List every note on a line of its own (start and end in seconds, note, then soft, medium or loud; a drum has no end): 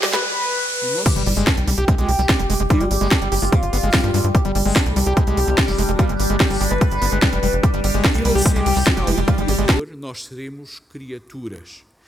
0.00 0.24 G3 medium
0.00 0.08 G3 medium
0.00 0.24 G4 medium
0.00 0.06 G4 medium
0.00 snare loud
0.00 open hi-hat loud
0.00 riser medium
0.13 0.16 G#3 medium
0.13 0.98 B4 loud
0.13 snare medium
0.13 closed hi-hat soft
0.13 shekere medium
1.06 9.80 G3 medium
1.06 1.09 G3 medium
1.06 1.11 G4 loud
1.06 4.37 G4 medium
1.06 kick loud
1.06 closed hi-hat medium
1.06 crash loud
1.06 sub drop medium
1.16 1.23 G1 medium
1.16 1.21 G3 medium
1.16 1.23 G3 medium
1.16 closed hi-hat medium
1.26 1.34 G1 loud
1.26 1.31 G3 medium
1.26 1.29 G3 medium
1.26 open hi-hat loud
1.37 1.44 G1 medium
1.37 1.41 G3 medium
1.37 1.48 G#3 medium
1.37 closed hi-hat medium
1.47 1.52 B3 medium
1.47 1.52 D4 medium
1.47 kick loud
1.47 snare loud
1.47 closed hi-hat medium
1.57 1.64 C2 medium
1.57 1.62 G3 medium
1.57 closed hi-hat medium
1.67 1.75 C2 loud
1.67 1.72 G3 medium
1.67 1.70 G3 loud
1.67 open hi-hat loud
1.78 1.85 C2 medium
1.78 2.62 G4 loud
1.78 1.85 G4 loud
1.78 closed hi-hat medium
1.88 1.95 G#3 medium
1.88 kick loud
1.88 closed hi-hat medium
1.98 2.06 C2 medium
1.98 2.10 G#3 medium
1.98 closed hi-hat medium
2.09 2.16 C2 loud
2.09 2.11 G3 medium
2.09 open hi-hat loud
2.19 2.26 C2 medium
2.19 2.22 G3 medium
2.19 closed hi-hat medium
2.29 kick loud
2.29 snare loud
2.29 closed hi-hat medium
2.39 2.47 F1 medium
2.39 2.42 G3 medium
2.39 closed hi-hat medium
2.50 2.57 F1 loud
2.50 2.54 G#3 medium
2.50 open hi-hat loud
2.60 2.67 F1 medium
2.60 2.63 G#3 medium
2.60 closed hi-hat medium
2.70 2.82 G3 medium
2.70 2.75 F4 loud
2.70 kick loud
2.70 closed hi-hat medium
2.81 2.88 G1 medium
2.81 2.85 G3 medium
2.81 2.85 G#3 medium
2.81 closed hi-hat medium
2.91 2.98 G#1 loud
2.91 2.96 G3 medium
2.91 open hi-hat loud
3.01 3.08 G1 medium
3.01 3.06 G3 medium
3.01 3.08 G#3 medium
3.01 closed hi-hat medium
3.11 3.16 G3 medium
3.11 3.16 D4 medium
3.11 kick loud
3.11 snare loud
3.11 closed hi-hat medium
3.22 3.29 G1 medium
3.22 3.28 G3 medium
3.22 3.26 G3 medium
3.22 closed hi-hat medium
3.32 3.39 G1 loud
3.32 3.37 G3 medium
3.32 3.35 G4 medium
3.32 open hi-hat loud
3.42 3.49 G1 medium
3.42 3.45 G#3 medium
3.42 4.26 F4 loud
3.42 closed hi-hat medium
3.52 3.55 G3 medium
3.52 kick loud
3.52 closed hi-hat medium
3.63 3.70 G1 medium
3.63 closed hi-hat medium
3.73 3.80 G1 loud
3.73 3.78 B3 medium
3.73 open hi-hat loud
3.83 3.90 G1 medium
3.83 3.90 G#3 medium
3.83 closed hi-hat medium
3.94 4.00 G3 loud
3.94 kick loud
3.94 snare loud
3.94 closed hi-hat medium
4.04 4.11 G2 medium
4.04 4.11 G3 medium
4.04 closed hi-hat medium
4.14 4.21 G2 loud
4.14 4.19 G3 medium
4.14 open hi-hat loud
4.24 4.32 G2 medium
4.24 closed hi-hat medium
4.35 4.37 G3 medium
4.35 7.65 D4 medium
4.35 4.39 G4 loud
4.35 kick loud
4.35 closed hi-hat medium
4.45 4.52 G1 medium
4.45 4.52 G3 medium
4.45 4.50 G3 medium
4.45 closed hi-hat medium
4.55 4.62 G1 loud
4.55 4.58 G3 medium
4.55 4.60 G3 medium
4.55 open hi-hat loud
4.65 4.73 G1 medium
4.65 4.70 G3 medium
4.65 4.77 G#3 medium
4.65 closed hi-hat medium
4.76 4.80 B3 medium
4.76 4.80 D4 medium
4.76 kick loud
4.76 snare loud
4.76 closed hi-hat medium
4.86 4.93 C2 medium
4.86 4.91 G3 medium
4.86 closed hi-hat medium
4.96 5.03 C2 loud
4.96 4.99 G3 loud
4.96 5.01 G3 medium
4.96 open hi-hat loud
5.07 5.14 C2 medium
5.07 5.13 G4 loud
5.07 5.91 G4 loud
5.07 closed hi-hat medium
5.17 5.24 G#3 medium
5.17 kick loud
5.17 closed hi-hat medium
5.27 5.34 C2 medium
5.27 5.39 G#3 medium
5.27 closed hi-hat medium
5.37 5.45 C2 loud
5.37 5.40 G3 medium
5.37 open hi-hat loud
5.48 5.55 C2 medium
5.48 5.50 G3 medium
5.48 closed hi-hat medium
5.58 kick loud
5.58 snare loud
5.58 closed hi-hat medium
5.68 5.75 F1 medium
5.68 5.71 G3 medium
5.68 closed hi-hat medium
5.78 5.86 F1 loud
5.78 5.83 G#3 medium
5.78 open hi-hat loud
5.89 5.96 F1 medium
5.89 5.91 G#3 medium
5.89 closed hi-hat soft
5.99 6.11 G3 medium
5.99 6.04 F4 loud
5.99 kick loud
5.99 closed hi-hat medium
6.09 6.17 G1 medium
6.09 6.14 G3 medium
6.09 6.14 G#3 medium
6.09 closed hi-hat medium
6.20 6.27 G#1 loud
6.20 6.24 G3 medium
6.20 open hi-hat loud
6.30 6.37 G1 medium
6.30 6.35 G3 medium
6.30 6.37 G#3 medium
6.30 closed hi-hat medium
6.40 6.45 G3 medium
6.40 6.45 G4 medium
6.40 kick loud
6.40 snare loud
6.40 closed hi-hat medium
6.50 6.58 G1 medium
6.50 6.55 G3 medium
6.50 6.57 G3 medium
6.50 closed hi-hat soft
6.61 6.68 G1 loud
6.61 6.65 G3 medium
6.61 6.63 G4 medium
6.61 open hi-hat loud
6.71 6.78 G1 medium
6.71 6.74 G#3 medium
6.71 7.55 B4 loud
6.81 6.84 G3 medium
6.81 kick loud
6.81 closed hi-hat medium
6.91 6.99 G1 medium
6.91 closed hi-hat medium
7.02 7.09 G1 loud
7.02 7.06 B3 medium
7.02 open hi-hat loud
7.12 7.19 G1 medium
7.12 7.19 G#3 medium
7.12 closed hi-hat soft
7.22 7.29 G3 loud
7.22 kick loud
7.22 snare loud
7.22 closed hi-hat medium
7.33 7.40 F1 medium
7.33 7.39 G3 medium
7.33 closed hi-hat medium
7.43 7.50 F1 loud
7.43 7.47 G3 medium
7.43 open hi-hat loud
7.53 7.60 F1 medium
7.53 closed hi-hat soft
7.63 7.66 G3 medium
7.63 7.68 G4 loud
7.63 9.80 G4 medium
7.63 kick loud
7.63 closed hi-hat medium
7.74 7.81 G1 medium
7.74 7.78 G3 medium
7.74 7.81 G3 medium
7.74 closed hi-hat medium
7.84 7.91 G1 loud
7.84 7.89 G3 medium
7.84 7.87 G3 medium
7.84 open hi-hat loud
7.84 ride medium
7.94 8.01 G1 loud
7.94 7.99 G3 medium
7.94 8.06 G#3 medium
7.94 closed hi-hat medium
8.04 8.09 B3 medium
8.04 8.09 D4 medium
8.04 kick loud
8.04 snare loud
8.04 closed hi-hat medium
8.15 8.22 C2 medium
8.15 8.19 G3 medium
8.15 closed hi-hat medium
8.25 8.32 C2 loud
8.25 8.28 G3 loud
8.25 8.30 G3 medium
8.25 open hi-hat loud
8.25 ride medium
8.35 8.43 C2 medium
8.35 8.42 G4 loud
8.35 9.20 G4 loud
8.35 closed hi-hat medium
8.46 8.52 G#3 medium
8.46 kick loud
8.46 closed hi-hat medium
8.56 8.63 C2 medium
8.56 8.68 G#3 medium
8.56 closed hi-hat medium
8.66 8.73 C2 loud
8.66 8.69 G3 medium
8.66 open hi-hat loud
8.66 ride medium
8.76 8.84 C2 medium
8.76 8.79 G3 medium
8.76 closed hi-hat soft
8.87 kick loud
8.87 snare loud
8.87 closed hi-hat medium
8.97 9.04 F1 medium
8.97 9.00 G3 medium
8.97 closed hi-hat medium
9.07 9.14 F1 loud
9.07 9.12 G#3 medium
9.07 open hi-hat loud
9.07 ride medium
9.17 9.25 F1 medium
9.17 9.20 G#3 medium
9.17 closed hi-hat medium
9.28 9.40 G3 medium
9.28 9.33 F4 loud
9.28 kick loud
9.28 closed hi-hat medium
9.38 9.45 G1 medium
9.38 9.43 G3 medium
9.38 9.43 G#3 medium
9.38 closed hi-hat medium
9.48 9.56 G#1 loud
9.48 9.53 G3 medium
9.48 open hi-hat loud
9.48 ride medium
9.59 9.66 G1 medium
9.59 9.63 G3 medium
9.59 9.65 G#3 medium
9.59 closed hi-hat medium
9.69 9.73 G3 medium
9.69 9.74 D4 medium
9.69 kick loud
9.69 snare loud
9.69 closed hi-hat medium